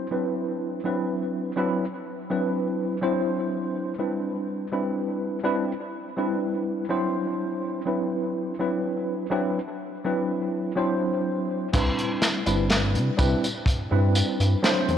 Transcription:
0.11 tine electric piano F#3 C4 D4 E4 B4
0.84 tine electric piano F#3 C4 D4 E4 B4
1.56 tine electric piano F#3 C4 D4 E4 B4
2.30 tine electric piano F#3 C4 D4 E4 B4
3.02 tine electric piano F#3 C4 D4 E4 C5
3.98 tine electric piano G3 C4 D4 E4 B4
4.72 tine electric piano G3 C4 D4 E4 B4
5.43 tine electric piano G3 C4 D4 E4 B4
6.17 tine electric piano G3 C4 D4 E4 B4
6.89 tine electric piano F#3 C4 D4 E4 C5
7.85 tine electric piano F#3 C4 D4 E4 B4
8.59 tine electric piano F#3 C4 D4 E4 B4
9.30 tine electric piano F#3 C4 D4 E4 B4
10.04 tine electric piano F#3 C4 D4 E4 B4
10.76 tine electric piano F#3 C4 D4 E4 C5
11.73 analog synth bass C2, tine electric piano G3 C4 D4 E4 B4, kick, closed hi-hat, tambourine, crash
11.99 closed hi-hat
12.22 snare, closed hi-hat, tambourine
12.46 analog synth bass G1, tine electric piano G3 C4 D4 E4 B4, closed hi-hat, tambourine
12.70 snare, closed hi-hat, tambourine
12.95 analog synth bass C3, closed hi-hat
13.17 analog synth bass C2, tine electric piano G3 C4 D4 E4 B4, kick, closed hi-hat, tambourine
13.44 closed hi-hat, tambourine
13.66 analog synth bass G2, kick, closed hi-hat, tambourine
13.91 analog synth bass G2, tine electric piano G3 C4 D4 E4 B4
14.15 closed hi-hat, tambourine
14.40 analog synth bass G2, closed hi-hat, tambourine
14.62 tine electric piano F#3 C4 D4 E4 C5, snare, closed hi-hat, tambourine
14.88 analog synth bass E2, closed hi-hat

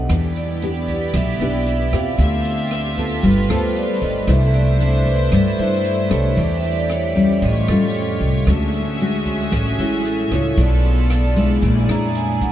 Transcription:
Already playing: nylon-string guitar B3 D4 G4, vibraphone D#5 F#5
0.09 upright bass E2, nylon-string guitar E3, string section B3 E4 G4 D5, kick, cross-stick, closed hi-hat
0.36 vibraphone D5, closed hi-hat
0.62 nylon-string guitar B3 D4 G4, closed hi-hat
0.88 kick, closed hi-hat
1.14 upright bass B1, nylon-string guitar B2, vibraphone E5, kick, cross-stick, closed hi-hat
1.39 upright bass B1, nylon-string guitar B3 D4 G4, vibraphone D5, closed hi-hat
1.66 vibraphone E5, closed hi-hat
1.92 upright bass E2, nylon-string guitar C4 F4 G4, vibraphone F5, kick, cross-stick, closed hi-hat
2.18 upright bass D2, nylon-string guitar D3, string section C4 F4 G4 E5, kick, closed hi-hat
2.45 closed hi-hat
2.71 cross-stick, closed hi-hat
2.97 nylon-string guitar B3 F4 A4, kick, closed hi-hat
3.23 upright bass G1, nylon-string guitar G3, string section A3 B4, vibraphone B4, kick, closed hi-hat
3.49 upright bass D2, nylon-string guitar B3 F4 A4, vibraphone C5, cross-stick, closed hi-hat
3.76 vibraphone D5, closed hi-hat
4.02 upright bass G1, vibraphone D#5, kick, closed hi-hat
4.27 upright bass C2, nylon-string guitar C3 A3 D4 E4, string section D4 E4 C5, vibraphone E5, kick, cross-stick, closed hi-hat
4.54 vibraphone D5, closed hi-hat
4.80 nylon-string guitar A3 D4 E4, vibraphone C5, closed hi-hat
5.06 vibraphone B4, kick, closed hi-hat
5.32 upright bass G2, nylon-string guitar G3, vibraphone A4, kick, cross-stick, closed hi-hat
5.58 upright bass G2, nylon-string guitar A3 D4 E4, vibraphone C5, closed hi-hat
5.84 vibraphone E5, closed hi-hat
6.09 upright bass C2, nylon-string guitar A3 D4 G4, vibraphone C#5, kick, cross-stick, closed hi-hat
6.36 upright bass E2, nylon-string guitar E3, string section G4 D5, vibraphone D5, kick, closed hi-hat
6.58 vibraphone E5
6.64 closed hi-hat
6.75 vibraphone D5
6.90 vibraphone C#5, cross-stick, closed hi-hat
7.15 nylon-string guitar G3 C#4 F4, vibraphone D5, kick, closed hi-hat
7.42 upright bass A1, nylon-string guitar A2, string section A3 F4 G4 C#5, vibraphone D#5, kick, closed hi-hat
7.68 upright bass F2, nylon-string guitar G3 C#4 F4, vibraphone A4, cross-stick, closed hi-hat
7.94 closed hi-hat
8.20 upright bass C2, kick, closed hi-hat
8.47 upright bass D2, nylon-string guitar D3 G#3 C#4 F#4, string section C#4 F#4 G#4 E5, kick, cross-stick, closed hi-hat
8.74 closed hi-hat
9.00 nylon-string guitar G#3 C#4 F#4, closed hi-hat
9.26 kick, closed hi-hat
9.52 upright bass A1, nylon-string guitar A2, kick, cross-stick, closed hi-hat
9.78 upright bass A1, nylon-string guitar G#3 C#4 F#4, vibraphone E4, closed hi-hat
10.05 vibraphone A4, closed hi-hat
10.31 upright bass C#2, nylon-string guitar A3 D4 F4, vibraphone C#5, kick, cross-stick, closed hi-hat
10.57 upright bass B1, nylon-string guitar B2, string section B3 F4 A4 D5, vibraphone D5, kick, closed hi-hat
10.84 closed hi-hat
11.10 cross-stick, closed hi-hat
11.36 nylon-string guitar G#3 D4 E4, kick, closed hi-hat
11.62 upright bass A#1, nylon-string guitar A#2, string section A#3 E4 G#4, kick, closed hi-hat
11.88 upright bass F2, nylon-string guitar G#3 D4 E4, vibraphone A#5, cross-stick, closed hi-hat
12.15 vibraphone G#5, closed hi-hat
12.41 upright bass A#1, vibraphone F#5, kick, closed hi-hat

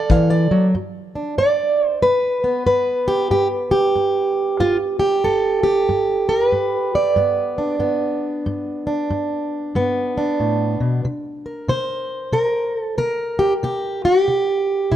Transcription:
Already playing: steel-string acoustic guitar A4 D5
0.10 steel-string acoustic guitar E3 F5, kick
0.30 steel-string acoustic guitar D5
0.51 steel-string acoustic guitar F#3
0.75 steel-string acoustic guitar G2
1.15 steel-string acoustic guitar D4
1.38 steel-string acoustic guitar G2 D5
1.87 steel-string acoustic guitar C5
2.02 steel-string acoustic guitar G2 B4
2.44 steel-string acoustic guitar B3
2.66 steel-string acoustic guitar G2 B4
3.08 steel-string acoustic guitar G4
3.31 steel-string acoustic guitar G2 G4
3.71 steel-string acoustic guitar G4
3.95 steel-string acoustic guitar G2
4.60 steel-string acoustic guitar G2 F4
4.99 steel-string acoustic guitar G4
5.24 steel-string acoustic guitar G2 A4
5.63 steel-string acoustic guitar G4
5.89 steel-string acoustic guitar G2
6.29 steel-string acoustic guitar A#4
6.49 steel-string acoustic guitar G2 B4
6.95 steel-string acoustic guitar D5
7.16 steel-string acoustic guitar G2 B3
7.58 steel-string acoustic guitar D4
7.79 steel-string acoustic guitar G2 B3
8.46 steel-string acoustic guitar G2
8.87 steel-string acoustic guitar D4
9.10 steel-string acoustic guitar G2
9.75 steel-string acoustic guitar G2 B3
10.18 steel-string acoustic guitar D4
10.40 steel-string acoustic guitar A2
10.80 steel-string acoustic guitar B2
11.05 steel-string acoustic guitar C3
11.46 steel-string acoustic guitar A#4
11.68 steel-string acoustic guitar C3 C5
12.33 steel-string acoustic guitar C3 A#4
12.78 steel-string acoustic guitar A4
12.98 steel-string acoustic guitar C3 A#4
13.39 steel-string acoustic guitar G4
13.63 steel-string acoustic guitar C3 G4
14.05 steel-string acoustic guitar G4
14.28 steel-string acoustic guitar C3
14.92 steel-string acoustic guitar C3 E4

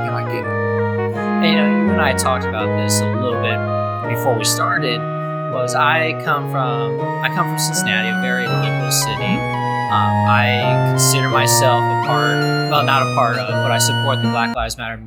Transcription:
Already playing: lute A#2 A#3 D4 F4, cello A#2, violin G#4, oboe F5
0.09 oboe D#5
0.27 oboe B4
0.42 lute G#2, cello G#2, violin A#4, oboe D5
0.79 oboe A#4
0.98 oboe F#4
1.15 lute G#3 A#3 F4, cello G#3, violin F4, oboe G#4
1.53 oboe B4
1.86 cello F#2, lute F#2 A#3 D#4 F#4, violin F#4, oboe A#4
2.24 oboe G#4
2.43 oboe A#4
2.58 cello G#2, lute G#2 G#3 D#4 B4, violin D#4, oboe B4
3.14 oboe D#5
3.31 cello G#2, lute G#2 G#3 F4 B4, violin F4, oboe C#5
3.50 oboe F5
3.67 oboe D#5
4.04 cello A#2, lute A#2 G#3 D4 A#4, violin D4, oboe A#4
4.40 oboe D5
4.60 oboe F5
4.77 cello D#3, lute D#3, violin F#4, oboe D#5
5.52 cello B2, lute B2 D#4 A#4, violin F#4
6.26 lute C#3 D#4 A#4, cello C#3, violin G#4
6.66 violin A#4
6.98 lute D#3 D#4 A#4, cello D#3, oboe D#5, violin A#5
7.38 oboe F#5
7.74 cello F#3, lute F#3, violin F#6
8.46 cello C#3, lute C#3 D#4 A#4, oboe G5, violin E6
8.65 violin C#6
8.82 violin D#6
9.01 violin B5
9.16 cello B2, lute G#3 D#4 B4, oboe G#5, violin C#6
9.20 lute B2
9.54 violin B5
9.90 cello G#2, lute G#2, violin A#5
10.27 violin G#5
10.45 violin F#5
10.60 lute C3 F4 D#5, cello C3, oboe F5, violin A5
10.97 violin C6
11.29 lute A#3 F4 D5
11.34 lute A#2, cello A#2, oboe D5, violin A#5
11.71 oboe F5
12.06 lute D3, cello D3, violin F#6
12.41 violin F6
12.76 cello B2, lute B2 D#4 D#5, oboe D#5, violin D#6
13.34 violin F6
13.47 cello A#2, lute A#3 D#4 D#5, violin F#6
13.51 lute A#2, oboe A#5
14.23 cello A#3, lute A#3, oboe A#5, violin F6

